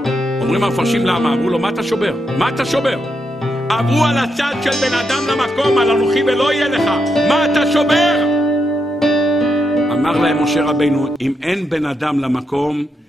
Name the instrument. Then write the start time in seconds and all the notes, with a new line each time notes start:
steel-string acoustic guitar
0.04 C3 C4
0.42 A#3
0.79 A#3
1.16 E3 A#3
1.92 C4
2.28 C3 C4
2.66 E4
3.04 C4
3.41 C3
3.78 A#2
4.52 G2 B3
4.72 D4
4.91 E4
5.09 G4
5.28 A4
5.64 D3 G4
6.41 D4
6.77 G2 E4
7.16 D4
7.53 B3
7.90 D3 D4
9.02 G2 D4
9.40 B3
9.77 B3
10.14 D3 B3